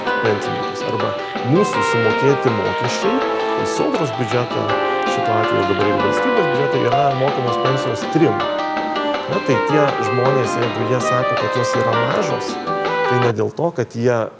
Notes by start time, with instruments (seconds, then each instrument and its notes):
Already playing: upright bass G1
0.05 steel-string acoustic guitar D#3 G3 C4 G4, cuban tres B3, high bongo, high conga, short guiro, maracas
0.24 steel-string acoustic guitar B2 D3 G3 B3 G4, high bongo, high conga, long guiro, maracas
0.42 steel-string acoustic guitar D3 G3 B3 G4, cuban tres G4, high bongo, high conga, maracas
0.61 steel-string acoustic guitar D3 G3 B3 G4, high bongo, high conga, short guiro, maracas
0.79 upright bass B1, cuban tres B4, high conga, short guiro, maracas
0.98 cuban tres D4, muted steel-string acoustic guitar stroke, high bongo, high conga, long guiro, maracas
1.16 cuban tres G4, high bongo, high conga
1.35 upright bass C2, steel-string acoustic guitar D3 G3 B3, high bongo, low bongo, high conga, short guiro, maracas
1.39 steel-string acoustic guitar G4
1.54 steel-string acoustic guitar D3 G3 B3 G4, cuban tres C5, high bongo, high conga, short guiro, maracas
1.73 steel-string acoustic guitar C3 D#3 A#3 C4 G4, cuban tres C4, trumpet A#4, high bongo, high conga, long guiro, maracas
1.91 steel-string acoustic guitar D#3 A#3 C4 G4, high conga
2.10 steel-string acoustic guitar D#3 A#3 C4 G4, cuban tres D#4, high bongo, high conga, short guiro, maracas
2.28 upright bass G2, trumpet G4, short guiro, maracas
2.47 cuban tres C4, trumpet A#4, muted steel-string acoustic guitar stroke, high bongo, high conga, long guiro, maracas
2.65 cuban tres D#4, high bongo, high conga, maracas
2.83 upright bass A2, steel-string acoustic guitar D#3 A#3 C4 G4, high bongo, low bongo, high conga, short guiro, maracas
3.01 steel-string acoustic guitar D#3 A#3 C4 G4, cuban tres C#4, trumpet A4, high bongo, high conga, short guiro, maracas
3.20 steel-string acoustic guitar E3 G3 C#4 E4, high bongo, high conga, long guiro, maracas
3.39 steel-string acoustic guitar G3 C#4 E4, cuban tres G4, high bongo, high conga, maracas
3.57 steel-string acoustic guitar E3 G3 C#4 E4, high bongo, high conga, short guiro, maracas
3.76 upright bass E2, cuban tres C#5, high conga, short guiro, maracas
3.94 cuban tres E4, muted steel-string acoustic guitar stroke, high bongo, high conga, long guiro, maracas
4.13 cuban tres G4, high bongo, high conga
4.31 upright bass G#1, steel-string acoustic guitar E3 G3 C#4 E4, high bongo, low bongo, high conga, short guiro, maracas
4.50 steel-string acoustic guitar G3 C#4 E4, cuban tres D5, high bongo, high conga, short guiro, maracas
4.68 steel-string acoustic guitar C3 F3 C4 D4 G#4, cuban tres D4, trumpet G4, high bongo, high conga, long guiro, maracas
4.88 steel-string acoustic guitar F3 C4 D4 G#4, high bongo, high conga
5.06 steel-string acoustic guitar F3 C4 D4 G#4, cuban tres F4, high bongo, high conga, short guiro, maracas
5.24 upright bass G#1, trumpet F4, short guiro, maracas
5.43 cuban tres D4, muted steel-string acoustic guitar stroke, high bongo, high conga, long guiro, maracas
5.62 cuban tres F4, high bongo, high conga, maracas
5.80 upright bass G1, steel-string acoustic guitar F3 C4 D4 G#4, trumpet C5, high bongo, low bongo, high conga, short guiro, maracas
5.98 steel-string acoustic guitar F3 C4 D4 G#4, cuban tres D4, trumpet B4, high bongo, high conga, short guiro, maracas
6.17 steel-string acoustic guitar G3 B3 F4, high bongo, high conga, long guiro, maracas
6.35 steel-string acoustic guitar B3 F4, cuban tres G4, high bongo, high conga
6.54 steel-string acoustic guitar G3 B3 F4, high bongo, high conga, short guiro, maracas
6.72 upright bass G2, cuban tres D5, high conga, short guiro, maracas
6.91 cuban tres F4, muted steel-string acoustic guitar stroke, high bongo, high conga, long guiro, maracas
7.10 cuban tres G4, high bongo, high conga
7.28 upright bass C2, steel-string acoustic guitar G3 B3 F4, high bongo, low bongo, high conga, short guiro, maracas
7.46 steel-string acoustic guitar B3 F4, cuban tres D5, high bongo, high conga, short guiro, maracas
7.65 steel-string acoustic guitar C3 D#3 G3 D4 G4, cuban tres D4, high bongo, high conga, maracas
7.84 steel-string acoustic guitar D#3 G3 D4 G4, high bongo, high conga
8.02 steel-string acoustic guitar D#3 G3 D4 G4, cuban tres G4, trumpet G4, high bongo, high conga, maracas
8.20 upright bass G2, trumpet F4, maracas
8.39 cuban tres D4, muted steel-string acoustic guitar stroke, high bongo, high conga, maracas
8.44 trumpet D#4
8.58 cuban tres G4, high bongo, high conga, maracas
8.76 upright bass G2, steel-string acoustic guitar D#3 G3 D4 G4, high bongo, low bongo, high conga, maracas
8.95 steel-string acoustic guitar D#3 G3 D4 G4, cuban tres D4, trumpet D4, high bongo, high conga, maracas
9.13 steel-string acoustic guitar C3 G3 C4 D4 G4, high bongo, high conga, maracas
9.31 steel-string acoustic guitar G3 C4 D4 G4, cuban tres C5, high bongo, high conga, maracas
9.49 steel-string acoustic guitar G3 C4 D4 G4, trumpet A#4, high bongo, high conga, maracas
9.69 upright bass D2, trumpet G#4, cuban tres D5, high conga, low conga, maracas
9.87 cuban tres G4, trumpet G4, muted steel-string acoustic guitar stroke, high bongo, high conga, low conga, maracas
10.06 cuban tres C5, high bongo, high conga
10.24 upright bass C2, steel-string acoustic guitar G3 C4 D4 G4, high bongo, low bongo, high conga, maracas
10.43 steel-string acoustic guitar G3 C4 D4 G4, trumpet F4, cuban tres D#5, high bongo, high conga, maracas
10.62 steel-string acoustic guitar C3 D#3 G3 C4 G4, cuban tres D#4, high bongo, high conga, maracas
10.80 steel-string acoustic guitar D#3 G3 C4 G4, high bongo, high conga
11.00 steel-string acoustic guitar D#3 G3 C4 G4, cuban tres G4, trumpet D#5, high bongo, high conga, maracas
11.18 upright bass D#2, trumpet D5, maracas
11.36 cuban tres D#4, muted steel-string acoustic guitar stroke, high bongo, high conga, maracas
11.41 trumpet C5
11.55 cuban tres G4, high bongo, high conga, maracas
11.73 upright bass G2, steel-string acoustic guitar D#3 G3 C4 G4, high bongo, low bongo, high conga, maracas
11.92 steel-string acoustic guitar D#3 G3 C4 G4, cuban tres D4, trumpet A#4, high bongo, high conga, maracas
12.11 steel-string acoustic guitar B2 D3 G3 B3 G4, high bongo, high conga, maracas
12.29 steel-string acoustic guitar D3 G3 B3 G4, cuban tres B4, high bongo, high conga
12.47 steel-string acoustic guitar D3 G3 B3 G4, high bongo, high conga, maracas
12.67 upright bass D2, trumpet G4, cuban tres D5, high conga, low conga, maracas
12.84 cuban tres G4, trumpet B4, muted steel-string acoustic guitar stroke, high bongo, high conga, low conga, maracas
13.03 trumpet G4, cuban tres B4, high bongo, high conga, maracas
13.22 upright bass C2, steel-string acoustic guitar D3 G3 B3 G4, trumpet F4, high bongo, low bongo, high conga, maracas